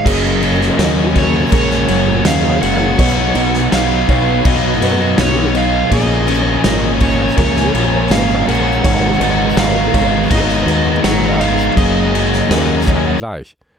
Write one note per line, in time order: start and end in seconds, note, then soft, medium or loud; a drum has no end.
0.05 0.70 F#1 medium
0.05 0.41 F#2 loud
0.05 0.41 C#3 loud
0.05 0.42 F#3 loud
0.05 2.96 F#3 medium
0.05 0.42 A#3 loud
0.05 0.43 C#4 loud
0.05 2.96 F#4 medium
0.05 0.79 G#4 loud
0.05 2.96 G#4 medium
0.05 2.96 A#4 medium
0.05 5.88 C#5 medium
0.05 1.18 D#5 medium
0.05 kick loud
0.05 crash loud
0.05 crash medium
0.42 0.77 F#2 medium
0.42 0.77 C#3 medium
0.42 0.78 F#3 loud
0.42 0.78 A#3 medium
0.42 0.79 C#4 medium
0.42 crash medium
0.61 snare soft
0.78 1.43 D#2 medium
0.78 1.14 F#2 medium
0.78 1.14 C#3 medium
0.78 1.15 F#3 loud
0.78 1.14 A#3 loud
0.78 1.16 C#4 loud
0.78 1.88 F#4 medium
0.78 1.51 A#4 medium
0.78 snare loud
0.78 crash medium
1.15 1.50 F#2 medium
1.15 1.51 C#3 medium
1.15 1.51 F#3 loud
1.15 1.51 A#3 loud
1.15 1.52 C#4 loud
1.15 1.51 C#5 medium
1.15 kick medium
1.15 crash medium
1.51 1.84 A#1 loud
1.51 1.87 F#2 medium
1.51 1.88 C#3 medium
1.51 1.88 F#3 medium
1.51 2.60 G#3 medium
1.51 1.88 A#3 loud
1.51 1.89 C#4 loud
1.51 2.25 A#4 medium
1.51 2.29 C#5 medium
1.51 kick loud
1.51 crash medium
1.71 snare soft
1.88 2.21 F#1 loud
1.88 2.24 F#2 medium
1.88 2.24 C#3 medium
1.88 2.24 F#3 medium
1.88 2.25 A#3 loud
1.88 2.25 C#4 loud
1.88 2.99 F#4 medium
1.88 crash medium
2.25 2.57 D#2 medium
2.25 2.60 F#2 medium
2.25 2.61 C#3 medium
2.25 2.61 F#3 medium
2.25 2.62 A#3 loud
2.25 2.63 C#4 medium
2.25 2.99 D#5 medium
2.25 2.62 F5 medium
2.25 snare loud
2.25 crash medium
2.62 2.94 F#1 medium
2.62 2.96 F#2 medium
2.62 2.96 C#3 medium
2.62 2.97 F#3 medium
2.62 2.98 G#3 medium
2.62 2.97 A#3 loud
2.62 2.99 C#4 medium
2.62 3.73 F#5 loud
2.62 crash medium
2.98 3.31 B1 loud
2.98 3.34 B2 loud
2.98 3.35 F#3 loud
2.98 5.88 B3 medium
2.98 3.35 B3 loud
2.98 3.35 D#4 loud
2.98 5.88 F#4 loud
2.98 5.88 B4 medium
2.98 3.36 C#5 medium
2.98 5.88 D#5 medium
2.98 kick loud
2.98 crash loud
3.35 3.67 B1 loud
3.35 3.71 B2 medium
3.35 3.71 F#3 medium
3.35 3.71 B3 medium
3.35 3.72 D#4 medium
3.35 4.09 D#5 medium
3.35 crash medium
3.54 snare soft
3.72 4.04 B1 medium
3.72 4.07 B2 medium
3.72 4.08 F#3 medium
3.72 4.08 B3 loud
3.72 4.08 D#4 loud
3.72 4.80 F#4 medium
3.72 4.48 F5 loud
3.72 snare loud
3.72 crash loud
4.08 4.40 B1 medium
4.08 4.44 B2 loud
4.08 4.45 F#3 medium
4.08 4.45 B3 loud
4.08 4.45 D#4 loud
4.08 4.82 C#5 medium
4.08 kick medium
4.08 crash medium
4.45 4.77 B1 medium
4.45 4.80 B2 medium
4.45 4.80 F#3 medium
4.45 4.81 B3 loud
4.45 4.81 D#4 medium
4.45 5.20 D#5 medium
4.45 kick loud
4.45 crash medium
4.81 5.14 F#2 loud
4.81 5.16 B2 medium
4.81 5.16 F#3 medium
4.81 5.17 B3 loud
4.81 5.17 D#4 loud
4.81 5.91 F#4 medium
4.81 5.55 B4 medium
4.81 crash medium
5.17 5.82 B1 medium
5.17 5.53 B2 medium
5.17 5.54 F#3 medium
5.17 5.54 B3 medium
5.17 5.55 D#4 loud
5.17 5.57 C#5 medium
5.17 snare loud
5.17 crash loud
5.54 5.89 B2 medium
5.54 5.89 F#3 loud
5.54 5.89 B3 loud
5.54 5.90 D#4 loud
5.54 5.92 D#5 medium
5.54 5.94 F5 loud
5.54 crash medium
5.91 6.56 A#1 loud
5.91 6.27 A#2 medium
5.91 6.27 F3 loud
5.91 8.82 A#3 medium
5.91 6.28 A#3 loud
5.91 6.28 C#4 loud
5.91 6.65 G#4 loud
5.91 8.82 C#5 medium
5.91 7.02 D#5 loud
5.91 8.82 G#5 loud
5.91 13.20 A#5 medium
5.91 kick loud
5.91 crash medium
6.28 6.64 A#2 medium
6.28 6.64 F3 medium
6.28 6.64 A#3 medium
6.28 6.65 C#4 loud
6.28 crash medium
6.64 7.29 G#1 medium
6.64 7.00 A#2 medium
6.64 7.00 F3 loud
6.64 7.01 A#3 loud
6.64 7.01 C#4 loud
6.64 8.48 F4 medium
6.64 7.37 A#4 medium
6.64 snare loud
6.64 crash medium
7.00 7.37 A#2 medium
7.00 7.38 F3 medium
7.00 7.38 A#3 loud
7.00 7.38 C#4 loud
7.00 7.38 C#5 medium
7.00 kick loud
7.00 crash medium
7.37 7.70 C#2 loud
7.37 7.74 A#2 medium
7.37 7.75 F3 medium
7.37 8.47 G#3 medium
7.37 7.76 A#3 loud
7.37 7.76 C#4 loud
7.37 8.12 A#4 medium
7.37 8.14 C#5 medium
7.37 kick loud
7.37 crash medium
7.57 snare soft
7.74 8.06 A#1 medium
7.74 8.12 A#2 medium
7.74 8.12 F3 loud
7.74 8.12 A#3 medium
7.74 8.13 C#4 loud
7.74 crash medium
8.10 8.43 G#1 loud
8.10 8.47 A#2 medium
8.10 8.48 F3 medium
8.10 8.48 A#3 medium
8.10 8.49 C#4 medium
8.10 8.85 D#5 medium
8.10 8.46 F5 loud
8.10 snare loud
8.10 crash medium
8.47 8.80 A#1 medium
8.47 8.83 A#2 medium
8.47 8.83 F3 loud
8.47 8.83 G#3 medium
8.47 8.83 A#3 medium
8.47 8.83 C#4 loud
8.47 9.59 F#5 loud
8.47 crash medium
8.84 9.17 G#1 loud
8.84 9.19 G#2 loud
8.84 9.19 D#3 loud
8.84 11.74 G#3 medium
8.84 9.20 G#3 loud
8.84 9.20 B3 loud
8.84 11.75 D#4 medium
8.84 9.20 D#4 loud
8.84 11.75 F#4 loud
8.84 11.75 B4 medium
8.84 9.21 C#5 medium
8.84 kick loud
8.84 crash medium
9.20 9.53 G#1 medium
9.20 9.56 G#2 medium
9.20 9.56 D#3 medium
9.20 9.57 G#3 medium
9.20 9.57 B3 medium
9.20 9.57 D#4 loud
9.20 9.95 D#5 medium
9.20 crash medium
9.57 9.89 G#1 medium
9.57 9.92 G#2 loud
9.57 9.92 D#3 medium
9.57 9.94 G#3 loud
9.57 9.93 B3 loud
9.57 9.93 D#4 loud
9.57 10.66 F#4 medium
9.57 10.28 F5 loud
9.57 snare loud
9.57 crash medium
9.93 10.26 G#1 medium
9.93 10.29 G#2 medium
9.93 10.29 D#3 loud
9.93 10.29 G#3 loud
9.93 10.30 B3 medium
9.93 10.30 D#4 loud
9.93 10.68 C#5 medium
9.93 kick medium
9.93 crash medium
10.30 10.63 G#1 loud
10.30 10.65 G#2 loud
10.30 10.66 D#3 medium
10.30 10.66 G#3 loud
10.30 10.66 B3 loud
10.30 10.67 D#4 loud
10.30 11.04 D#5 loud
10.30 kick loud
10.30 crash medium
10.49 snare soft
10.66 10.99 D#2 medium
10.66 11.02 G#2 medium
10.66 11.02 D#3 loud
10.66 11.03 G#3 loud
10.66 11.03 B3 loud
10.66 11.03 D#4 medium
10.66 12.49 F#4 medium
10.66 11.40 B4 medium
10.66 crash medium
11.03 11.68 G#1 medium
11.03 11.39 G#2 medium
11.03 11.39 D#3 medium
11.03 11.40 G#3 loud
11.03 11.40 B3 medium
11.03 11.40 D#4 loud
11.03 11.38 C#5 medium
11.03 11.61 F#5 medium
11.03 snare loud
11.03 crash medium
11.40 11.75 G#2 medium
11.40 11.75 D#3 medium
11.40 11.75 G#3 medium
11.40 11.75 B3 medium
11.40 11.76 D#4 medium
11.40 11.77 D#5 medium
11.40 11.77 F5 loud
11.40 crash medium
11.76 12.41 F#1 loud
11.76 12.12 F#2 loud
11.76 12.12 C#3 loud
11.76 13.20 F#3 medium
11.76 12.13 F#3 loud
11.76 12.13 A#3 loud
11.76 13.20 C#4 medium
11.76 12.14 C#4 loud
11.76 12.51 G#4 loud
11.76 13.20 G#4 medium
11.76 13.20 D#5 medium
11.76 13.20 F#5 loud
11.76 kick loud
11.76 crash medium
12.13 12.49 F#2 medium
12.13 12.49 C#3 medium
12.13 12.51 F#3 medium
12.13 12.50 A#3 medium
12.13 12.51 C#4 loud
12.13 crash medium
12.33 snare soft
12.49 13.15 D#2 loud
12.49 12.86 F#2 medium
12.49 12.87 C#3 loud
12.49 12.88 F#3 medium
12.49 12.87 A#3 loud
12.49 12.89 C#4 loud
12.49 13.20 G#4 medium
12.49 13.20 A#4 medium
12.49 snare loud
12.49 crash medium
12.87 13.20 F#2 medium
12.87 13.20 C#3 medium
12.87 13.20 F#3 medium
12.87 13.20 A#3 medium
12.87 13.20 C#4 loud
12.87 kick medium
12.87 crash medium